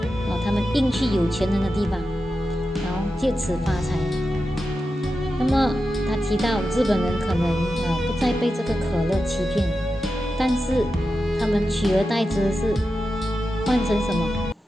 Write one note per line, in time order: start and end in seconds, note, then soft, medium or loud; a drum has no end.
0.00 0.43 A1 medium
0.00 1.94 A2 medium
0.00 0.12 E3 medium
0.00 0.12 A3 medium
0.00 0.12 C#4 soft
0.00 3.63 B4 medium
0.00 0.93 B4 loud
0.00 1.83 F#5 medium
0.00 1.83 A5 medium
0.00 1.83 D6 medium
0.00 kick medium
0.00 floor tom medium
0.04 1.95 F#4 medium
0.48 0.88 A1 medium
0.48 1.39 B3 medium
0.71 floor tom medium
0.93 1.34 A1 medium
0.93 1.94 F#3 medium
0.93 1.87 A4 medium
0.93 snare loud
1.39 1.79 A1 medium
1.39 1.94 B3 soft
1.39 floor tom soft
1.62 floor tom medium
1.84 2.25 E1 loud
1.84 3.66 E3 medium
1.84 3.22 G#4 medium
1.84 3.65 E5 medium
1.84 3.65 G#5 medium
1.84 3.65 E6 medium
1.84 kick medium
2.30 2.70 E1 medium
2.30 3.76 G#4 soft
2.75 3.16 E1 medium
2.75 3.76 E4 medium
2.75 snare loud
3.21 3.61 E1 medium
3.21 3.76 B3 medium
3.43 floor tom medium
3.66 4.07 D1 medium
3.66 7.30 D3 medium
3.66 7.26 C#4 medium
3.66 4.54 F#4 loud
3.66 7.26 F#5 medium
3.66 7.26 D6 medium
3.66 kick loud
3.66 floor tom loud
3.66 crash loud
4.12 4.72 D1 loud
4.12 5.47 A3 medium
4.12 tambourine medium
4.35 floor tom medium
4.57 5.92 F#4 medium
4.57 5.51 F#4 loud
4.57 snare loud
4.57 tambourine loud
5.03 5.43 D1 loud
5.03 6.38 C#4 medium
5.03 floor tom medium
5.03 tambourine medium
5.48 5.88 D1 loud
5.48 6.83 A3 medium
5.48 6.41 G#4 loud
5.48 kick medium
5.48 tambourine medium
5.94 6.34 F#1 loud
5.94 7.39 F#4 medium
5.94 tambourine medium
6.39 6.79 D1 loud
6.39 7.39 C#4 medium
6.39 7.33 A4 loud
6.39 snare loud
6.39 tambourine loud
6.84 7.24 D1 loud
6.84 7.39 A3 medium
6.84 tambourine medium
7.08 floor tom medium
7.30 7.70 E1 loud
7.30 10.92 E3 medium
7.30 10.90 B4 medium
7.30 8.24 B4 loud
7.30 10.90 E5 medium
7.30 14.52 G#5 medium
7.30 kick medium
7.30 floor tom loud
7.75 8.36 E1 loud
7.75 9.11 B3 medium
7.75 tambourine medium
7.99 floor tom medium
8.21 9.57 G#4 medium
8.21 9.15 G#4 loud
8.21 snare loud
8.21 tambourine medium
8.66 9.06 E1 loud
8.66 10.02 D4 medium
8.66 floor tom medium
8.66 tambourine medium
9.12 9.52 E1 loud
9.12 10.47 B3 medium
9.12 10.06 C#5 loud
9.12 kick medium
9.12 tambourine medium
9.58 9.98 G#1 loud
9.58 11.42 G#4 medium
9.58 kick loud
9.58 tambourine medium
10.02 10.43 E1 loud
10.02 11.03 D4 medium
10.02 10.72 B4 loud
10.02 snare loud
10.02 tambourine loud
10.48 10.88 D1 loud
10.48 11.03 B3 medium
10.48 tambourine medium
10.71 floor tom medium
10.94 11.34 E1 medium
10.94 14.52 E3 medium
10.94 14.52 A3 medium
10.94 11.82 G#4 loud
10.94 14.52 E5 medium
10.94 14.52 C#6 medium
10.94 kick loud
10.94 floor tom loud
11.39 11.99 E1 loud
11.39 12.75 A3 medium
11.39 tambourine medium
11.62 floor tom medium
11.84 12.06 F#4 medium
11.84 12.79 G#4 medium
11.84 snare loud
11.84 tambourine medium
12.30 12.70 E1 loud
12.30 13.66 C#4 medium
12.30 floor tom medium
12.30 tambourine medium
12.75 13.16 E1 loud
12.75 14.12 A3 medium
12.75 13.70 A4 loud
12.75 kick loud
12.75 tambourine medium
13.20 13.61 G#1 medium
13.20 tambourine medium
13.66 14.06 E1 loud
13.66 14.52 C#4 medium
13.66 14.52 B4 loud
13.66 snare loud
13.66 tambourine loud
14.12 14.52 D1 loud
14.12 14.52 A3 medium
14.12 tambourine medium
14.35 floor tom medium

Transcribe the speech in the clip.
啊，他们运去有钱人的地方，然后借此发财。那么他提到日本人可能呃不再被这个可乐欺骗，但是他们取而代之的是换成什么？